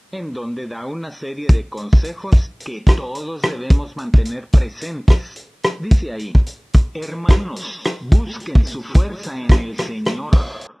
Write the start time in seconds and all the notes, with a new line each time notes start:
1.49 kick, closed hi-hat
1.77 closed hi-hat
1.93 kick
2.04 closed hi-hat
2.31 kick, closed hi-hat
2.60 closed hi-hat
2.87 kick, cross-stick, closed hi-hat
3.15 closed hi-hat
3.42 cross-stick, closed hi-hat
3.70 kick, closed hi-hat
3.98 closed hi-hat
4.14 kick
4.25 closed hi-hat
4.53 kick, closed hi-hat
4.81 closed hi-hat
5.08 kick, cross-stick, closed hi-hat
5.36 closed hi-hat
5.63 cross-stick, closed hi-hat
5.91 kick, closed hi-hat
6.19 closed hi-hat
6.35 kick
6.46 closed hi-hat
6.73 kick, closed hi-hat
7.02 closed hi-hat
7.29 kick, cross-stick, closed hi-hat
7.56 closed hi-hat
7.84 cross-stick, closed hi-hat
8.12 kick, closed hi-hat
8.40 closed hi-hat
8.55 kick
8.67 closed hi-hat
8.94 kick, closed hi-hat
9.23 closed hi-hat
9.49 kick, cross-stick, closed hi-hat
9.78 cross-stick, closed hi-hat
10.05 cross-stick, closed hi-hat
10.33 kick, crash
10.61 closed hi-hat